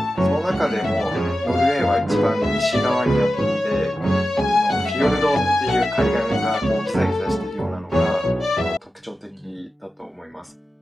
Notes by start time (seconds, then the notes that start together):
Already playing: A5
0.17 F#1 F#2 E3 F#3 A3 C#4 F#4 C#5
0.50 C#2 C#3 E3 A3 C#4 F#4 F#5
0.82 F#1 F#2 E3 F#3 A3 C#4 F#4 E5
0.99 D2 D#2 D5
1.06 D#2
1.11 E2 F2 F3 G#3 C#4
1.15 F2 G#4 C#5
1.47 F2 F3 G#3 C#4 G#4 F5
1.79 F2 F3 G#3 C#4 G#4
1.96 F1 F#1
2.02 F#1
2.06 G1 G#1 G#2 D3 B3 B4
2.10 G#1 G#3 G#4
2.41 D1 D2 D3 G#3 B3 G#4 E5
2.74 G#1 G#2 D3 G#3 B3 G#4 D5
2.90 C#5
3.06 C#2 C#3 F3 G#3 C#4 G#4 B4
3.38 G#1 G#2 F3 G#3 C#4 G#4 C#5
3.71 C#2 C#3 F3 G#3 C#4 G#4
3.93 D#2 E2
4.00 F#1 F2 F#2 F#3 A3 C#4 G#4
4.04 C#5
4.37 C#2 C#3 F#3 A3 C#4 G#4 G#5
4.69 F#1 F#2 F#3 A3 C#4 G#4 F#5
4.87 E5
5.02 B1 B2 F#3 B3 D4 A4 D5
5.34 F#1 F#2 F#3 B3 D4 A4 G#5
5.67 B1 B2 F#3 B3 D4 A4 F#5
5.84 E5
5.97 C#2 C#3 F#3 G#3 C#4 G#4 C#5
6.30 G#1 G#2 F#3 G#3 C#4 G#4 F#5
6.55 D5
6.62 C#2 C#3 F3 G#3 C#4 G#4 C#5
6.88 B4
6.94 F#1 F#2 F#3 A3 C#4 A4
7.26 C#2 C#3 F#3 A3 C#4 A4
7.58 F#1 F#2 F#3 A3 C#4 A4
7.92 E2 E3 F#3 B3 E4 G#4 C#5
8.23 B1 B2 F#3 B3 E4 G#4
8.41 D5
8.56 E2 E3 F#3 B3 E4 G#4 E5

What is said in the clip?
その中でもノルウェーは一番西側にあって、あの、うんフィヨルドっていう海岸がこうギザギザしているようなのがあの特徴的だと思います。